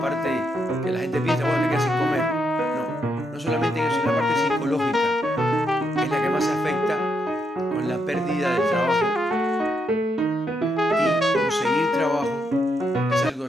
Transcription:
Already playing: E3 E4
0.00 E4
0.25 C4 C5
0.54 F#3 F#4
0.69 C3 C4
0.83 F#3 F#4
1.13 B2 B3
1.27 B2 B3 D#4
1.44 E4
1.57 D#3 D#4
1.71 B2 B3 G#4
1.88 F#4
2.01 D#3 D#4
2.15 E3 E4
2.29 D#3 D#4
2.59 B3 B4
2.88 D3 D4
3.02 A#2 A#3
3.17 D3 D4
3.47 A#2 A#3
3.61 A#2 A#3 G#4
3.78 A#4
3.90 C#3 C#4
4.05 A#2 A#3 C#5
4.21 A#4
4.35 C#3 C#4
4.49 D#3 D#4 G#4
4.64 C#3 C#4
4.79 G#4
4.93 A#3 A#4
5.22 D#3 D#4 C#5
5.37 B2 B3 A4
5.52 D#3 D#4
5.67 G4
5.81 D#3 D#4
5.95 D#3 D#4 F#4
6.11 G#4
6.24 F#3 F#4
6.39 D#3 D#4 G#4
6.68 F#3 F#4
6.83 G#3 G#4
6.97 F#3 F#4
7.27 D#4 D#5
7.56 F#3 F#4
7.71 D#3 D#4
7.85 F#3 F#4
8.14 F3 F4
8.29 F3 F4
8.44 F4
8.57 G#3 G#4 C#5
8.72 F3 F4 C5
8.88 A#4
9.02 G#3 G#4
9.16 F4
9.31 A3 F#4 A4
9.59 D#4 D#5
9.88 A3 A4
10.18 D#3 D#4
10.47 B3 B4
10.61 E3 E4
10.77 G#4
10.91 G#3 G#4 E5
11.04 E3 E4 D#5
11.21 C#5
11.34 G#3 G#4 B4
11.50 G#4
11.63 G#3 G#4 A#4
11.93 C#4 C#5
12.22 A#3 A#4
12.51 C#3 C#4
12.80 F#3 F#4
12.95 B2 B3
13.11 C#5
13.23 D#3 D#4 D#5

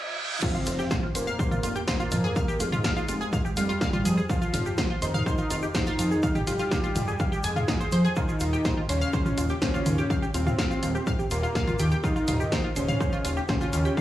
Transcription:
Already playing: F3 C4 F4, reverse cymbal, riser
0.42 C4 F4 F5, kick, crash, impact, shaker
0.55 F4 F5, shaker
0.66 F1 F4 F5, closed hi-hat, shaker
0.79 G4 G5, shaker
0.91 C5 C6, kick, snare, mid tom, shaker
1.03 F4 F5
1.15 F1 A#3 C5 C6, closed hi-hat, shaker
1.27 F5 F6, shaker
1.39 C5 C6, kick, shaker
1.51 F4 F5, mid tom, shaker
1.63 F1 F4 F5, closed hi-hat, shaker
1.75 G4 G5, shaker
1.88 F1 A#3 C5 C6, kick, snare, shaker
2.00 F4 F5, shaker
2.11 F2 F4 F5, closed hi-hat, mid tom, shaker
2.24 G#4 G#5, shaker
2.36 F5 F6, kick, shaker
2.48 G4 G5, shaker
2.60 F1 G#3 F4 F5, closed hi-hat, shaker
2.72 F4 F5, mid tom, shaker
2.84 F5 F6, kick, snare, shaker
2.97 F4 F5, shaker
3.09 F1 F4 F5, closed hi-hat, shaker
3.21 G#4 G#5, shaker
3.33 F5 F6, kick, mid tom, shaker
3.45 G4 G5, shaker
3.57 F1 G3 F4 F5, closed hi-hat, shaker
3.69 F4 F5, shaker
3.81 F1 F5 F6, kick, snare, shaker
3.93 F4 F5, mid tom, shaker
4.05 F2 G#4 G#5, closed hi-hat, shaker
4.17 G#4 G#5, shaker
4.29 F4 F5, kick, shaker
4.42 F4 F5, shaker
4.54 F1 F4 F5, closed hi-hat, mid tom, shaker
4.66 G4 G5, shaker
4.78 C5 C6, kick, snare, shaker
4.90 F4 F5
5.02 F1 D#4 C5 C6, closed hi-hat, shaker
5.14 F5 F6, mid tom, shaker
5.26 C5 C6, kick, shaker
5.38 F4 F5, shaker
5.50 F1 F4 F5, closed hi-hat, shaker
5.62 G4 G5, shaker
5.74 F1 D#4 C5 C6, kick, snare, mid tom, shaker
5.86 F4 F5, shaker
5.99 F2 F4 F5, closed hi-hat, shaker
6.11 G#4 G#5, shaker
6.23 F5 F6, kick, shaker
6.35 G4 G5, mid tom, shaker
6.47 F1 F4 G4 F5, closed hi-hat, shaker
6.59 F4 F5, shaker
6.71 F5 F6, kick, snare, shaker
6.83 F4 F5, shaker
6.96 F1 F4 F5, closed hi-hat, mid tom, shaker
7.08 G#4 G#5, shaker
7.19 F5 F6, kick, shaker
7.32 G4 G5, shaker
7.43 F1 G#4 G#5 G#6, closed hi-hat, shaker
7.56 F4 F5, mid tom, shaker
7.68 F1 D#4 D#5, kick, snare, shaker
7.80 C5 C6, shaker
7.92 F2 C5 C6, closed hi-hat, shaker
8.05 G#4 G#5, shaker
8.16 D#4 F4 F5, kick, shaker
8.29 F4 F5, shaker
8.40 D#1 F4 F5, closed hi-hat, shaker
8.53 G4 G5, shaker
8.65 C5 C6, kick, snare, mid tom, shaker
8.77 F4 F5
8.89 D#1 C#4 C5 C6, closed hi-hat, shaker
9.01 F5 F6, shaker
9.13 C5 C6, kick, shaker
9.26 F4 F5, mid tom, shaker
9.38 D#1 F4 F5, closed hi-hat, shaker
9.49 G4 G5, shaker
9.62 D#1 C#4 C5 C6, kick, snare, shaker
9.74 F4 F5, shaker
9.86 D#2 F4 F5, closed hi-hat, mid tom, shaker
9.98 G4 G5, shaker
10.10 F5 F6, kick, shaker
10.22 G4 G5, shaker
10.34 D#1 C4 F4 F5, closed hi-hat, shaker
10.46 F4 F5, mid tom, shaker
10.59 F5 F6, kick, snare, shaker
10.71 F4 F5, shaker
10.83 D#1 F4 F5, closed hi-hat, shaker
10.95 G4 G5, shaker
11.07 F5 F6, kick, mid tom, shaker
11.19 G4 G5, shaker
11.31 D#1 A#3 F4 F5, closed hi-hat, shaker
11.43 F4 F5, shaker
11.55 D#1 F5 F6, kick, snare, shaker
11.67 F4 F5, mid tom, shaker
11.79 D#2 G4 G5, closed hi-hat, shaker
11.91 G4 G5, shaker
12.04 D#4 F4 F5, kick, shaker
12.16 F4 F5, shaker
12.28 D#1 F4 F5, closed hi-hat, mid tom, shaker
12.40 G4 G5, shaker
12.52 C5 C6, kick, snare, shaker
12.64 F4 F5
12.76 D#1 C#4 C5 C6, closed hi-hat, shaker
12.88 F5 F6, mid tom, shaker
13.00 C5 C6, kick, shaker
13.12 F4 F5, shaker
13.25 D#1 F4 F5, closed hi-hat, shaker
13.37 G4 G5, shaker
13.48 D#1 C#4 C5 C6, kick, snare, mid tom, shaker
13.61 F4 F5, shaker
13.73 D#2 F4 F5, closed hi-hat, shaker
13.85 G4 G5, shaker
13.97 F5 F6, kick, shaker

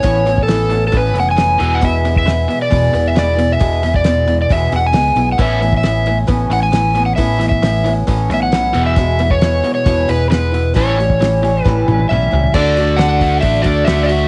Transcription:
Already playing: C#5
0.03 A1 A2 E3 B3 C#4 E4, kick, open hi-hat
0.25 A2 E3 B3 C#4 E4, open hi-hat
0.38 kick
0.43 E3 A4
0.48 A2 E3 B3 C#4 E4, snare, open hi-hat
0.70 A2 E3 B3 C#4 E4, open hi-hat
0.88 A4
0.92 A1 A2 E3 B3 C#4 E4, kick, open hi-hat
0.97 B4
1.14 F1 A2 E3 B3 C#4 E4, open hi-hat
1.20 F#5
1.31 G#5
1.36 A2 E3 B3 C#4 E4, snare, open hi-hat
1.58 E1 E2 B2 E3 G#3 B3 E4, open hi-hat
1.75 F#5
1.81 E2 B2 E3 G#3 B3 E4 E5, kick, open hi-hat
2.05 E2 B2 E3 G#3 B3 E4, open hi-hat
2.16 E5, kick
2.25 E2 B2 E3 G#3 B3 E4, snare, open hi-hat
2.48 E2 B2 E3 G#3 B3 E4, open hi-hat
2.62 D5
2.70 E1 E2 B2 E3 G#3 B3 E4, kick, open hi-hat
2.93 E1 E2 B2 E3 G#3 B3 E4, open hi-hat
3.07 E5
3.15 E2 B2 E3 G#3 B3 E4 D5, snare, open hi-hat
3.36 E2 B2 E3 G#3 B3 E4, open hi-hat
3.52 E5
3.59 E1 E2 B2 E3 G#3 B3 E4, kick, open hi-hat
3.82 E2 B2 E3 G#3 B3 E4, snare, open hi-hat
3.94 D5, kick
4.04 E2 B2 E3 G#3 B3 E4, snare, open hi-hat
4.26 E2 B2 E3 G#3 B3 E4, open hi-hat
4.42 D5
4.49 E1 E2 B2 E3 G#3 B3 E4 E5, kick, open hi-hat
4.72 E1 E2 B2 E3 G#3 B3 E4 F#5, open hi-hat
4.86 G#5
4.92 C#2 E2 B2 E3 G#3 B3 E4, snare, open hi-hat
5.16 B1 E2 B2 E3 G#3 B3 E4, open hi-hat
5.32 F#5
5.38 A1 A2 E3 A3 B3 C#4 E4 E5, kick, open hi-hat
5.61 A2 E3 B3 C#4 E4, open hi-hat
5.73 kick
5.77 E5
5.83 A2 E3 B3 C#4 E4, snare, open hi-hat
6.05 A2 E3 B3 C#4 E4, open hi-hat
6.27 A1 A2 E3 B3 C#4 E4, kick, open hi-hat
6.50 A1 A2 E3 B3 C#4 E4 F#5, open hi-hat
6.63 G#5
6.71 A2 E3 B3 C#4 E4, snare, open hi-hat
6.94 A2 E3 B3 C#4 E4, open hi-hat
7.06 F#5
7.16 A1 A2 E3 B3 C#4 E4 E5, kick, open hi-hat
7.39 A2 E3 B3 C#4 E4, snare, open hi-hat
7.49 E5, kick
7.61 A2 E3 B3 C#4 E4, snare, open hi-hat
7.83 A2 E3 B3 C#4 E4, open hi-hat
8.07 A1 A2 E3 B3 C#4 E4, kick, open hi-hat
8.28 B1 A2 E3 B3 C#4 E4, open hi-hat
8.34 E5
8.43 F#5
8.52 A2 E3 B3 C#4 E4, snare, open hi-hat
8.73 E1 E2 B2 E3 G#3 B3 E4, open hi-hat
8.86 E5
8.96 E2 B2 E3 G#3 B3 E4, kick, open hi-hat
9.19 E2 B2 E3 G#3 B3 E4, open hi-hat
9.30 C#5, kick
9.41 E2 B2 E3 G#3 B3 E4, snare, open hi-hat
9.63 E2 B2 E3 G#3 B3 E4, open hi-hat
9.75 C#5
9.86 E1 E2 B2 E3 G#3 B3 E4, kick, open hi-hat
10.08 E1 E2 B2 E3 G#3 B3 E4 B4, open hi-hat
10.30 E2 B2 E3 G#3 B3 E4 B4, snare, open hi-hat
10.52 E2 B2 E3 G#3 B3 E4, open hi-hat
10.74 A1 A2 E3 G3 C#4 E4 C#5, kick, open hi-hat
10.97 A2 E3 G3 C#4 E4, open hi-hat
11.10 kick
11.19 A2 E3 G3 C#4 E4, snare, open hi-hat
11.42 A2 E3 G3 C#4 E4, open hi-hat
11.64 A1 A2 E3 G3 C#4 E4 B4, kick, snare
11.88 A1 A2 E3 G3 C#4 E4, high tom
11.99 high tom
12.09 B1 A2 E3 G3 C#4 E4 E5, mid tom
12.31 C#2 A2 E3 G3 C#4 E4, floor tom
12.44 floor tom
12.54 D2 D3 A3 D4 F#4 D5, kick, crash
12.76 A3 D4 F#4, open hi-hat
12.96 D3 A3 D4 F#4 F#5, snare, open hi-hat
13.01 D4
13.18 A3 D4 F#4, kick, open hi-hat
13.40 A1 D3 A3 D4 F#4 E5, kick, open hi-hat
13.55 snare
13.62 D2 D3 A3 D4 F#4 D5, kick, open hi-hat
13.85 D2 D3 A3 D4 F#4 E5, snare, open hi-hat
13.89 A3
14.04 D5 E5
14.08 A3 D4 F#4, open hi-hat

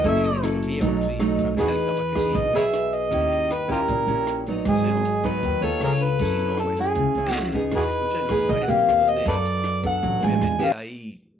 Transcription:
0.04 F#1 F#3 C#4 E4 A4, kick, closed hi-hat
0.09 E5
0.24 closed hi-hat
0.43 C#4 E4 A4, cross-stick, closed hi-hat
0.63 closed hi-hat
0.80 B1 B2 F#3 A3 D#4, kick, closed hi-hat
1.01 closed hi-hat
1.19 F#3 A3 D#4, cross-stick, closed hi-hat
1.39 kick, closed hi-hat
1.57 E2 E3 B3 D#4 F#4 G#4 B4, kick, cross-stick, closed hi-hat
1.78 closed hi-hat
1.97 closed hi-hat
2.15 B3 D#4 G#4, kick, cross-stick, closed hi-hat
2.32 B1 B2, kick, closed hi-hat
2.37 D#5
2.53 B1 B3 G#4 B4 C#5 E5, closed hi-hat
2.74 cross-stick, closed hi-hat
2.93 D#5, closed hi-hat
3.11 D#2 D#3 C#4 E4 G4, kick, closed hi-hat
3.32 closed hi-hat
3.51 B4, cross-stick, closed hi-hat
3.68 C#4 E4 F4 G4 A#4, kick, closed hi-hat
3.88 A#1 A#2, kick, closed hi-hat
4.07 A#1 C#4 E4 G4, closed hi-hat
4.27 cross-stick, closed hi-hat
4.47 F#3 B3 D#4, closed hi-hat
4.65 G#1 G#2 G#4, kick, cross-stick, closed hi-hat
4.86 closed hi-hat
5.05 closed hi-hat
5.24 F#3 B3 D#4 B4, kick, cross-stick, closed hi-hat
5.43 D#2 D#3, kick, closed hi-hat
5.61 D#2 B3 F4 A4 C#5, closed hi-hat
5.80 C#2, cross-stick, closed hi-hat
5.84 G#4 A#4 C#5
6.00 B4, closed hi-hat
6.19 F#2 F#3 C#4 E4 A4, kick, closed hi-hat
6.39 closed hi-hat
6.57 A4, cross-stick, closed hi-hat
6.77 C#4 E4 G#4, closed hi-hat
6.95 C#2 C#3, kick, closed hi-hat
7.15 C#2 C#4 E4, closed hi-hat
7.32 F#4, cross-stick, closed hi-hat
7.52 B3 D#4 G#4, kick, closed hi-hat
7.71 E2 E3, kick, cross-stick, closed hi-hat
7.76 F#4 G#4 B4
7.92 closed hi-hat
8.10 closed hi-hat
8.29 B3 D#4 G#4, kick, cross-stick, closed hi-hat
8.48 B1 B2 D#5, kick, closed hi-hat
8.63 F#5
8.67 B1 A#3 C4 G4 F5, closed hi-hat
8.88 D#2, cross-stick, closed hi-hat
9.07 D#5, closed hi-hat
9.25 F#2 F#3 B3 D4 A4 B4 D5, kick, closed hi-hat
9.45 closed hi-hat
9.64 cross-stick, closed hi-hat
9.83 B3 D4 A4 F#5, kick, closed hi-hat
10.03 A1 F#3, kick, closed hi-hat
10.22 A1 G#3 D4 F4 G#5, closed hi-hat
10.40 E2, cross-stick, closed hi-hat
10.59 B3 C#4 G4, closed hi-hat
10.64 F5

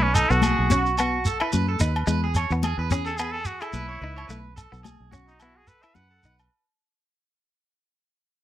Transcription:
Already playing: B1 B4
0.03 C#4
0.14 D#4 A4, low agogo, shekere
0.30 B1 B3 F#4, shekere
0.42 G#4, high conga, low agogo, shekere
0.59 B1
0.70 C#4 F#4, high conga, shekere
0.86 shekere
0.98 B3 F#4, muted conga, low agogo, shekere
1.25 A4, muted conga, shekere
1.40 E4 B4, low agogo
1.52 F#2 B4, high conga, shekere
1.68 A4
1.80 D#2 D#4 B4, muted conga, shekere
1.96 low agogo
2.07 E2 G#3 B4, shekere
2.24 G#4
2.35 C#5, low agogo, shekere
2.50 E2 B3, shekere
2.63 G#4, high conga, low agogo, shekere
2.78 E2 B4
2.91 C#4 G#4, high conga, shekere
3.06 G#4 A4, shekere
3.17 B3 G#4 B4, muted conga, low agogo, shekere
3.32 G#4 A4
3.45 F#4, muted conga, shekere
3.60 E4 G#4 A4, low agogo, shekere
3.73 B1 B4, high conga, shekere
3.89 C#5
4.01 C#2 D#4 B4, muted conga
4.16 C#5, low agogo
4.28 B1 A3 B4, muted conga, shekere
4.56 A4, low agogo, shekere
4.72 B1 B3, shekere
4.83 G#4, high conga, low agogo, shekere
5.00 B1
5.11 C#4 F#4, high conga, shekere
5.28 D#4, shekere
5.39 B3 E4 F#4, muted conga, low agogo, shekere
5.57 G#4
5.67 A4 B4, muted conga, shekere
5.83 E4 B4 E5, low agogo, shekere
5.95 F#2 B4 F#5, high conga, shekere
6.11 A4
6.23 B1 D#4 B4, muted conga, shekere
6.39 low agogo, shekere

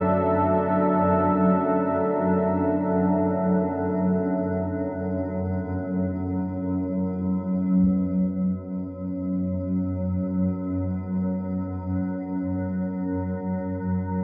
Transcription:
Already playing: F#2 F#3 B3 D4 A4 B4 E5
7.83 F#2 F#3 B3 B4, taiko

